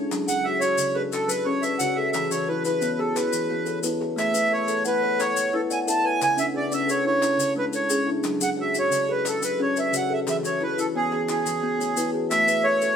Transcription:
Already playing: C#4 D4 F#4 G#4 A4
0.12 F#3 D4, clap, maracas
0.28 F#3 G#4 F#5, maracas
0.44 F#4 C#5 E5
0.60 F#4 C#5, maracas
0.78 C#3, maracas
0.95 G#4 A4 B4
1.12 F#4 A4, clap, maracas
1.28 F#3 B4, maracas
1.45 C#4 G#4 C#5
1.62 B4 D5 E5, maracas
1.79 C#3 F#4 C#5 F#5, maracas
1.95 G#4 A4 E5
2.12 E3 G#4 E5, clap, maracas
2.31 E3 F#4 C#5, clap, maracas
2.48 E4 B4
2.65 E4 B4, clap, maracas
2.81 B3 C#5, maracas
2.98 F#4 G#4 A4, clap
3.16 E4 G#4 B4, clap, maracas
3.33 E3, maracas
3.50 B3 F#4
3.65 A4 C#5, maracas
3.83 B3 E4 B4, clap, maracas
4.01 G#4, clap
4.16 A3 E5, clap, maracas
4.34 A3 B4, maracas
4.51 A4 C#5 E5
4.68 A4, maracas
4.85 E4 B4 F#5, maracas
5.02 B4 C#5
5.18 A4 C#5, clap, maracas
5.35 A3, maracas
5.53 E4 A4 B4
5.70 D5 F#5 G#5, maracas
5.86 E4 A4 E5 A5, maracas
6.04 B4 C#5 G#5
6.20 C#3 B4 G#5, clap, maracas
6.37 C#4 D4 E5, maracas
6.54 C#4 G#4 D5
6.72 C#4 E5, maracas
6.87 G#4 A4 C#5, maracas
7.05 D4 E4 C#5
7.22 C#4 E4, clap, maracas
7.38 C#3, maracas
7.55 G#3 D4 B4
7.73 A4 C#5, maracas
7.89 C#4 G#4, maracas
8.07 D4 E4
8.23 F#3 D4, clap, maracas
8.41 F#3 G#4 F#5, maracas
8.57 F#4 C#5 E5
8.74 F#4, maracas
8.79 C#5
8.91 C#3, maracas
9.08 G#4 A4 B4
9.25 F#4 A4, clap, maracas
9.42 F#3 B4, maracas
9.59 C#4 G#4 C#5
9.76 B4 D5 E5, maracas
9.92 C#3 F#4 C#5, maracas
9.97 F#5
10.10 G#4 A4 E5
10.27 E3 G#4 E5, clap, maracas
10.43 E3 F#4 C#5, clap, maracas
10.61 E4 B4, clap
10.78 E4 A4, maracas
10.95 B3 G#4 C#5
11.12 F#4 G#4, clap
11.29 E4 G#4, clap, maracas
11.46 E3, clap, maracas
11.63 B3 F#4
11.79 A3 C#5, maracas
11.96 B3 E4 B4, maracas
12.12 F#4 G#4
12.30 A3 F#4 E5, clap, maracas
12.48 A3 B4, maracas
12.64 A4 C#5 E5
12.82 A4, maracas

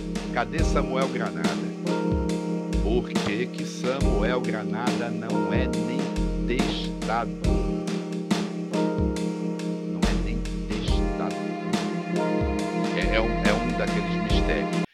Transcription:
Already playing: F1 F3 G#3 D#4 A#4
0.15 snare, ride
0.57 F1 F3 G#3, kick, ride
0.61 D#4 G4
1.02 snare, ride
1.26 ride
1.44 snare, ride
1.85 F3 G#3, snare, ride
1.89 D#4 A#4
2.12 kick
2.29 ride
2.73 G#1, ride
3.15 snare, ride
3.58 ride
3.84 snare
3.99 F1 F3 G#3, kick, ride
4.03 D#4 G4
4.44 ride
4.87 snare, ride
5.28 F3 G#3, ride
5.33 D#4 A#4
5.55 kick
5.73 ride
5.99 snare
6.16 F1, ride
6.59 snare, ride
6.84 ride
7.02 snare, ride
7.42 F1 F3 G#3, kick, ride
7.46 D#4 G4
7.87 snare, ride
8.12 ride
8.31 snare, ride
8.71 F3 G#3 D#4, snare, ride
8.77 A#4
8.98 kick
9.16 ride
9.59 ride
10.02 F1, snare, ride
10.45 ride
10.71 snare
10.85 F1 F3 G#3 F4, kick, ride
10.89 D#4 G4
11.31 ride
11.73 snare, ride
12.14 F3 G#3, ride
12.18 D#4 A#4
12.41 kick
12.59 ride
12.84 snare
13.02 F1, ride
13.45 snare, ride
13.70 ride
13.87 snare, ride
14.29 F1 F3 G#3, kick, ride
14.33 D#4 G4
14.73 snare, ride

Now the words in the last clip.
Cadê Samuel Granada? Por que, que Samuel Granada não é nem testador? Não é nem testado. É, é, um, é um daqueles mistérios.